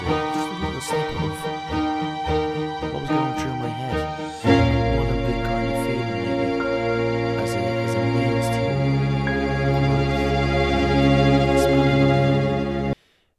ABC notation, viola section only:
X:1
M:4/4
L:1/16
Q:1/4=56
K:Bbm
V:1 name="Viola section"
E E E E E E E E E E E E E E E E | D16 | D16 |]